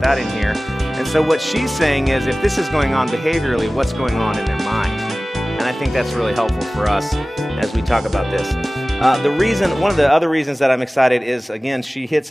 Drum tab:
CC |x---------------|----------------|--------------x-|----------------|
HH |--x-x-x-x-x-x-x-|x-x-x-x-x-x-x-x-|x-x-x-x-x-x-x---|x-x-x-x-x-x-x-o-|
SD |----o--o----o-o-|----o-------o-o-|----o--o----o-o-|----o-------o---|
BD |o--o--o---------|o--o--o-------o-|o--o--o-------o-|---o--o-o----oo-|

CC |----------------|
HH |x-x-x-x-x-x-x-x-|
SD |----o--o----o-o-|
BD |o--o--o---------|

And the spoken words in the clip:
that in here. And so what she's saying is if this is going on behaviorally, what's going on in their mind? And I think that's really helpful for us as we talk about this. Uh, the reason, one of the other reasons that I'm excited is, again, she hits